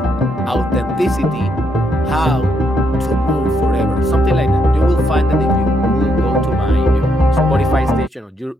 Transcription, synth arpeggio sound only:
0, 0, Header, 1, 2, 480
1, 0, Start_track
1, 0, Key_signature, -3, "minor"
1, 0, Tempo, 681818
1, 29, Time_signature, 4, 2, 24, 8
1, 5691, End_track
2, 0, Start_track
2, 0, Title_t, "Synth arpeggio sound"
2, 0, Program_c, 0, 84
2, 26, Note_on_c, 0, 36, 81
2, 93, Note_off_c, 0, 36, 0
2, 146, Note_on_c, 0, 48, 103
2, 213, Note_off_c, 0, 48, 0
2, 265, Note_on_c, 0, 43, 73
2, 332, Note_off_c, 0, 43, 0
2, 384, Note_on_c, 0, 36, 100
2, 426, Note_off_c, 0, 36, 0
2, 506, Note_on_c, 0, 36, 99
2, 547, Note_off_c, 0, 36, 0
2, 627, Note_on_c, 0, 48, 74
2, 726, Note_off_c, 0, 48, 0
2, 745, Note_on_c, 0, 36, 97
2, 812, Note_off_c, 0, 36, 0
2, 866, Note_on_c, 0, 51, 96
2, 965, Note_off_c, 0, 51, 0
2, 987, Note_on_c, 0, 43, 80
2, 1027, Note_off_c, 0, 43, 0
2, 1108, Note_on_c, 0, 36, 78
2, 1174, Note_off_c, 0, 36, 0
2, 1227, Note_on_c, 0, 46, 93
2, 1293, Note_off_c, 0, 46, 0
2, 1349, Note_on_c, 0, 39, 73
2, 1414, Note_off_c, 0, 39, 0
2, 1469, Note_on_c, 0, 36, 80
2, 1534, Note_off_c, 0, 36, 0
2, 1588, Note_on_c, 0, 48, 104
2, 1654, Note_off_c, 0, 48, 0
2, 1707, Note_on_c, 0, 43, 76
2, 1773, Note_off_c, 0, 43, 0
2, 1827, Note_on_c, 0, 36, 97
2, 1867, Note_off_c, 0, 36, 0
2, 1948, Note_on_c, 0, 36, 103
2, 1988, Note_off_c, 0, 36, 0
2, 2067, Note_on_c, 0, 48, 76
2, 2166, Note_off_c, 0, 48, 0
2, 2188, Note_on_c, 0, 36, 99
2, 2254, Note_off_c, 0, 36, 0
2, 2309, Note_on_c, 0, 51, 94
2, 2407, Note_off_c, 0, 51, 0
2, 2430, Note_on_c, 0, 43, 83
2, 2469, Note_off_c, 0, 43, 0
2, 2549, Note_on_c, 0, 36, 77
2, 2614, Note_off_c, 0, 36, 0
2, 2670, Note_on_c, 0, 46, 96
2, 2734, Note_off_c, 0, 46, 0
2, 2790, Note_on_c, 0, 39, 76
2, 2854, Note_off_c, 0, 39, 0
2, 2910, Note_on_c, 0, 36, 79
2, 2975, Note_off_c, 0, 36, 0
2, 3029, Note_on_c, 0, 48, 102
2, 3094, Note_off_c, 0, 48, 0
2, 3148, Note_on_c, 0, 43, 70
2, 3214, Note_off_c, 0, 43, 0
2, 3267, Note_on_c, 0, 36, 102
2, 3307, Note_off_c, 0, 36, 0
2, 3388, Note_on_c, 0, 36, 99
2, 3427, Note_off_c, 0, 36, 0
2, 3506, Note_on_c, 0, 48, 77
2, 3605, Note_off_c, 0, 48, 0
2, 3625, Note_on_c, 0, 36, 100
2, 3692, Note_off_c, 0, 36, 0
2, 3748, Note_on_c, 0, 51, 98
2, 3846, Note_off_c, 0, 51, 0
2, 3867, Note_on_c, 0, 43, 85
2, 3907, Note_off_c, 0, 43, 0
2, 3986, Note_on_c, 0, 36, 78
2, 4053, Note_off_c, 0, 36, 0
2, 4105, Note_on_c, 0, 46, 100
2, 4172, Note_off_c, 0, 46, 0
2, 4229, Note_on_c, 0, 39, 73
2, 4294, Note_off_c, 0, 39, 0
2, 4348, Note_on_c, 0, 36, 84
2, 4414, Note_off_c, 0, 36, 0
2, 4467, Note_on_c, 0, 48, 101
2, 4533, Note_off_c, 0, 48, 0
2, 4587, Note_on_c, 0, 43, 72
2, 4653, Note_off_c, 0, 43, 0
2, 4707, Note_on_c, 0, 36, 100
2, 4747, Note_off_c, 0, 36, 0
2, 4829, Note_on_c, 0, 36, 100
2, 4868, Note_off_c, 0, 36, 0
2, 4948, Note_on_c, 0, 48, 78
2, 5046, Note_off_c, 0, 48, 0
2, 5066, Note_on_c, 0, 36, 93
2, 5133, Note_off_c, 0, 36, 0
2, 5188, Note_on_c, 0, 51, 101
2, 5286, Note_off_c, 0, 51, 0
2, 5308, Note_on_c, 0, 43, 77
2, 5348, Note_off_c, 0, 43, 0
2, 5427, Note_on_c, 0, 36, 75
2, 5493, Note_off_c, 0, 36, 0
2, 5548, Note_on_c, 0, 46, 100
2, 5613, Note_off_c, 0, 46, 0
2, 5669, Note_on_c, 0, 39, 72
2, 5691, Note_off_c, 0, 39, 0
2, 5691, End_track
0, 0, End_of_file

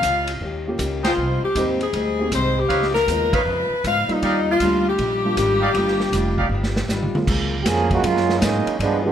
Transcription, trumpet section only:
0, 0, Header, 1, 2, 480
1, 0, Start_track
1, 0, Tempo, 381437
1, 1470, Time_signature, 4, 2, 24, 8
1, 11474, End_track
2, 0, Start_track
2, 0, Title_t, "Trumpet section"
2, 0, Program_c, 0, 61
2, 1301, Note_on_c, 0, 63, 78
2, 1301, Note_on_c, 0, 79, 85
2, 1303, Note_on_c, 0, 72, 67
2, 1304, Note_on_c, 0, 68, 65
2, 1414, Note_off_c, 0, 63, 0
2, 1414, Note_off_c, 0, 79, 0
2, 1415, Note_off_c, 0, 72, 0
2, 1416, Note_off_c, 0, 68, 0
2, 3379, Note_on_c, 0, 77, 84
2, 3381, Note_on_c, 0, 71, 68
2, 3382, Note_on_c, 0, 63, 71
2, 3385, Note_on_c, 0, 73, 69
2, 3596, Note_off_c, 0, 77, 0
2, 3598, Note_off_c, 0, 71, 0
2, 3599, Note_off_c, 0, 63, 0
2, 3601, Note_off_c, 0, 73, 0
2, 4190, Note_on_c, 0, 77, 81
2, 4193, Note_on_c, 0, 71, 68
2, 4193, Note_on_c, 0, 73, 67
2, 4194, Note_on_c, 0, 63, 81
2, 4300, Note_off_c, 0, 77, 0
2, 4302, Note_off_c, 0, 71, 0
2, 4302, Note_off_c, 0, 73, 0
2, 4303, Note_off_c, 0, 63, 0
2, 5313, Note_on_c, 0, 63, 78
2, 5313, Note_on_c, 0, 67, 69
2, 5313, Note_on_c, 0, 74, 71
2, 5314, Note_on_c, 0, 77, 88
2, 5526, Note_off_c, 0, 63, 0
2, 5526, Note_off_c, 0, 67, 0
2, 5526, Note_off_c, 0, 74, 0
2, 5527, Note_off_c, 0, 77, 0
2, 7060, Note_on_c, 0, 63, 77
2, 7064, Note_on_c, 0, 77, 84
2, 7066, Note_on_c, 0, 74, 70
2, 7068, Note_on_c, 0, 67, 66
2, 7174, Note_off_c, 0, 63, 0
2, 7177, Note_off_c, 0, 77, 0
2, 7178, Note_off_c, 0, 74, 0
2, 7180, Note_off_c, 0, 67, 0
2, 8025, Note_on_c, 0, 74, 63
2, 8026, Note_on_c, 0, 63, 68
2, 8030, Note_on_c, 0, 67, 62
2, 8032, Note_on_c, 0, 77, 77
2, 8138, Note_off_c, 0, 63, 0
2, 8138, Note_off_c, 0, 74, 0
2, 8140, Note_off_c, 0, 67, 0
2, 8142, Note_off_c, 0, 77, 0
2, 11474, End_track
0, 0, End_of_file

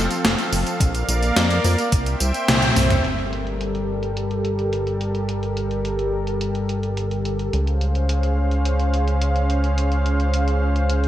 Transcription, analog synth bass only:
0, 0, Header, 1, 2, 480
1, 0, Start_track
1, 0, Tempo, 560748
1, 687, Time_signature, 4, 2, 24, 8
1, 9482, End_track
2, 0, Start_track
2, 0, Title_t, "Analog synth bass"
2, 0, Program_c, 0, 38
2, 211, Note_on_c, 0, 29, 83
2, 307, Note_off_c, 0, 29, 0
2, 450, Note_on_c, 0, 29, 83
2, 547, Note_off_c, 0, 29, 0
2, 688, Note_on_c, 0, 34, 95
2, 885, Note_off_c, 0, 34, 0
2, 929, Note_on_c, 0, 34, 80
2, 1125, Note_off_c, 0, 34, 0
2, 1168, Note_on_c, 0, 41, 98
2, 1365, Note_off_c, 0, 41, 0
2, 1408, Note_on_c, 0, 41, 102
2, 1506, Note_off_c, 0, 41, 0
2, 1647, Note_on_c, 0, 36, 81
2, 1844, Note_off_c, 0, 36, 0
2, 1888, Note_on_c, 0, 36, 94
2, 1986, Note_off_c, 0, 36, 0
2, 2130, Note_on_c, 0, 36, 88
2, 2325, Note_off_c, 0, 36, 0
2, 2369, Note_on_c, 0, 36, 88
2, 2565, Note_off_c, 0, 36, 0
2, 2607, Note_on_c, 0, 31, 85
2, 6423, Note_off_c, 0, 31, 0
2, 6449, Note_on_c, 0, 37, 85
2, 9482, Note_off_c, 0, 37, 0
2, 9482, End_track
0, 0, End_of_file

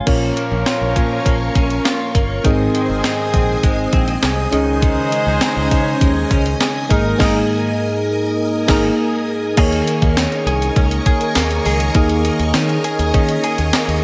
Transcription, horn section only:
0, 0, Header, 1, 2, 480
1, 0, Start_track
1, 0, Tempo, 594059
1, 58, Time_signature, 4, 2, 24, 8
1, 11341, End_track
2, 0, Start_track
2, 0, Title_t, "Horn section"
2, 0, Program_c, 0, 61
2, 56, Note_on_c, 0, 53, 78
2, 57, Note_on_c, 0, 70, 86
2, 58, Note_on_c, 0, 61, 77
2, 1705, Note_off_c, 0, 53, 0
2, 1705, Note_off_c, 0, 70, 0
2, 1706, Note_off_c, 0, 61, 0
2, 1977, Note_on_c, 0, 51, 80
2, 1978, Note_on_c, 0, 60, 80
2, 1978, Note_on_c, 0, 68, 92
2, 3389, Note_off_c, 0, 51, 0
2, 3389, Note_off_c, 0, 60, 0
2, 3389, Note_off_c, 0, 68, 0
2, 3657, Note_on_c, 0, 63, 90
2, 3657, Note_on_c, 0, 72, 100
2, 3658, Note_on_c, 0, 56, 86
2, 5305, Note_off_c, 0, 63, 0
2, 5305, Note_off_c, 0, 72, 0
2, 5306, Note_off_c, 0, 56, 0
2, 5579, Note_on_c, 0, 63, 79
2, 5580, Note_on_c, 0, 70, 86
2, 5811, Note_off_c, 0, 63, 0
2, 5814, Note_off_c, 0, 70, 0
2, 5821, Note_on_c, 0, 63, 96
2, 5822, Note_on_c, 0, 70, 99
2, 5942, Note_off_c, 0, 63, 0
2, 5943, Note_off_c, 0, 70, 0
2, 7020, Note_on_c, 0, 63, 99
2, 7020, Note_on_c, 0, 70, 96
2, 7142, Note_off_c, 0, 63, 0
2, 7142, Note_off_c, 0, 70, 0
2, 11341, End_track
0, 0, End_of_file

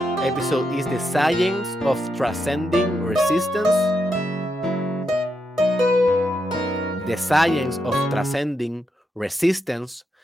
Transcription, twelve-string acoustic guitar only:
0, 0, Header, 1, 2, 480
1, 0, Start_track
1, 0, Key_signature, 6, "major"
1, 0, Tempo, 933126
1, 687, Time_signature, 2, 2, 24, 8
1, 1647, Tempo, 953895
1, 3087, Tempo, 933126
1, 4261, End_track
2, 0, Start_track
2, 0, Title_t, "Twelve-string acoustic guitar"
2, 0, Program_c, 0, 25
2, 0, Note_on_c, 0, 65, 71
2, 86, Note_off_c, 0, 65, 0
2, 88, Note_on_c, 0, 67, 82
2, 166, Note_off_c, 0, 67, 0
2, 182, Note_on_c, 0, 67, 59
2, 202, Note_off_c, 0, 67, 0
2, 204, Note_on_c, 0, 65, 79
2, 545, Note_off_c, 0, 65, 0
2, 679, Note_on_c, 0, 70, 94
2, 1404, Note_off_c, 0, 70, 0
2, 1406, Note_on_c, 0, 74, 85
2, 1461, Note_off_c, 0, 74, 0
2, 1623, Note_on_c, 0, 75, 76
2, 1635, Note_on_c, 0, 73, 97
2, 1652, Note_off_c, 0, 75, 0
2, 1871, Note_on_c, 0, 75, 94
2, 1885, Note_off_c, 0, 73, 0
2, 2106, Note_off_c, 0, 75, 0
2, 2108, Note_on_c, 0, 76, 88
2, 2457, Note_off_c, 0, 76, 0
2, 2595, Note_on_c, 0, 75, 86
2, 2661, Note_off_c, 0, 75, 0
2, 2843, Note_on_c, 0, 75, 88
2, 2951, Note_on_c, 0, 71, 86
2, 2968, Note_off_c, 0, 75, 0
2, 3317, Note_on_c, 0, 70, 92
2, 3333, Note_off_c, 0, 71, 0
2, 4039, Note_off_c, 0, 70, 0
2, 4041, Note_on_c, 0, 73, 87
2, 4106, Note_off_c, 0, 73, 0
2, 4261, End_track
0, 0, End_of_file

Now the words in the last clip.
episode is the science of transcending resistance. The science of transcending resistance.